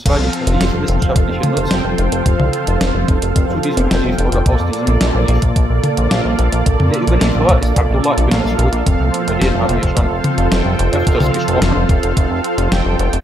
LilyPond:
<<
  \new Staff \with { instrumentName = "Analog synth pad" } { \time 4/4 \key f \major \tempo 4 = 109 << { <f c''>1~ | <f c''>1 | <bes d''>1~ | <bes d''>1 |
<f c''>1~ | <f c''>1 | } \\ { <f' a'>1~ | <f' a'>1 | <f' a'>1~ | <f' a'>1~ |
<f' a'>1~ | <f' a'>1 | } >> }
  \new Staff \with { instrumentName = "Analog polysynth" } { \time 4/4 \key f \major <f c' a' f''>2. <f c' a' g''>4 | <f c' a' f''>2. <f c' a' g''>4 | <bes, bes a' d''>2. <bes, bes a' f''>4 | <bes, bes a' d''>2. <bes, bes a' f''>4 |
<f c' a' f''>2. <f c' a' g''>4 | <f c' a' f''>2. <f c' a' g''>4 | }
  \new Staff \with { instrumentName = "Analog synth bass" } { \clef bass \time 4/4 \key f \major f,,16 c,16 r16 f,,16 f,,16 f,,16 f,,16 f,,16 f,,16 f,,16 r16 f,,16 f,,16 f,,16 f,,16 f,,16 | f,,16 c,16 r16 f,,16 f,,16 f,,16 f,,16 f,,16 f,,16 f,,16 r16 f,,16 f,,16 f,,16 f,,16 f,,16 | bes,,16 f,16 r16 bes,,16 bes,,16 bes,,16 bes,,16 bes,,16 bes,,16 bes,,16 r16 bes,,16 bes,,16 bes,,16 bes,,16 bes,,16 | bes,,16 f,16 r16 bes,,16 bes,,16 bes,,16 bes,,16 bes,,16 bes,,16 bes,,16 r16 bes,,16 bes,,16 bes,,16 bes,,16 bes,,16 |
f,,16 c,16 r16 f,,16 f,,16 f,,16 f,,16 f,,16 f,,16 f,,16 r16 f,,16 f,,16 f,,16 f,,16 f,,16 | f,,16 c,16 r16 f,,16 f,,16 f,,16 f,,16 f,,16 f,,16 f,,16 r16 f,,16 f,,16 f,,16 f,,16 f,,16 | }
  \new DrumStaff \with { instrumentName = "Drums" } \drummode { \time 4/4 <cymc hh bd>8 hh16 hh16 <hh sn>8 hh16 <hh bd>16 <hh bd>8 <hh toml>16 hh16 <hh sn>8 hh16 hh16 | <hh bd>16 toml16 hh16 hh16 <hh sn>8 <hh bd>16 hh16 <hh bd>8 hh16 hh16 <hh sn>8 hh16 hh16 | <hh bd>8 hh16 hh16 <hh sn>8 hh16 <hh bd>16 <hh bd>8 <hh toml>16 hh16 <hh sn>8 hh16 hh16 | <hh bd>16 toml16 hh16 hh16 <hh sn>8 <hh bd>16 hh16 <hh bd>8 hh16 hh16 <hh sn>8 hh16 hh16 |
<hh bd>8 hh16 hh16 <hh sn>8 hh16 <hh bd>16 <hh bd>8 <hh toml>16 hh16 <hh sn>8 hh16 hh16 | <hh bd>16 toml16 hh16 hh16 <hh sn>8 <hh bd>16 hh16 <hh bd>8 hh16 hh16 <hh sn>8 hh16 hh16 | }
>>